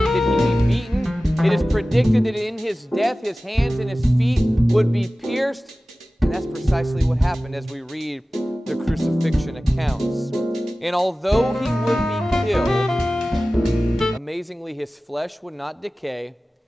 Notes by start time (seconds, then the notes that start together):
0.05 C2 A#4, ride
0.25 G3 C4 D4 E4 A#4
0.37 A#1, snare, hi-hat pedal, ride
0.59 kick, ride
0.71 closed hi-hat
0.92 G3
1.04 F3, closed hi-hat
1.25 D#3, closed hi-hat
1.37 E3, closed hi-hat
1.49 F3
1.57 E3 G3 C4 D4 E4 B4
1.70 D3, closed hi-hat
1.91 B2, closed hi-hat
2.02 A2 A3 B3 D4 F4 A4, closed hi-hat
2.37 closed hi-hat
2.58 closed hi-hat
2.70 closed hi-hat
2.91 G#3 C4 D4 F4 G4
3.03 closed hi-hat
3.25 closed hi-hat
3.37 closed hi-hat
3.58 C3
3.70 closed hi-hat
4.03 B2, closed hi-hat
4.36 A2 A3 B3 C4 E4 G4, closed hi-hat
4.57 A#2
4.69 A#3 C4 D4 E4 G4, closed hi-hat
5.03 closed hi-hat
5.23 A#3 C4 D4 E4 G4, closed hi-hat
5.36 closed hi-hat
5.69 closed hi-hat
5.89 closed hi-hat
6.00 closed hi-hat
6.22 D3 A3 C4 E4 F4 G4
6.34 closed hi-hat
6.55 closed hi-hat
6.67 C3, closed hi-hat
7.00 B2, closed hi-hat
7.21 C3, closed hi-hat
7.34 closed hi-hat
7.68 closed hi-hat
7.89 closed hi-hat
8.00 closed hi-hat
8.33 G#3 B3 C#4 D#4 F4, closed hi-hat
8.66 G3 B3 C4 D4 E4, closed hi-hat
8.87 E3
8.99 G3 B3 C4 D4 E4, closed hi-hat
9.21 closed hi-hat
9.32 D3, closed hi-hat
9.66 C3, closed hi-hat
9.87 C#3, closed hi-hat
9.99 G#3 A#3 C4 C#4 F4, closed hi-hat
10.32 G#3 A#3 C4 C#4 F4, closed hi-hat
10.55 closed hi-hat
10.67 closed hi-hat
10.99 closed hi-hat
11.31 C3 G#3 A#3 C4 D#4 G4, ride
11.54 C4
11.65 A#2 D#4, hi-hat pedal, ride
11.87 D#4, snare, ride
11.98 G#2
12.21 F4
12.31 G2 F4, snare, hi-hat pedal, ride
12.53 D3 A3 B3 C#4 D#4 F4, kick, ride
12.65 B2 G4, ride
12.88 F4
12.98 E2, hi-hat pedal, ride
13.21 ride
13.32 D2, snare
13.54 F3 G#3 A#3 D4 E4, kick
13.64 A#1, hi-hat pedal, ride
13.99 A1 A4, ride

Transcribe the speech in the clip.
that he'd be beaten. It is predicted that in his death, his hands and his feet would be pierced. And that's precisely what happened as we read the crucifixion accounts. And although he would be killed, amazingly, his flesh would not decay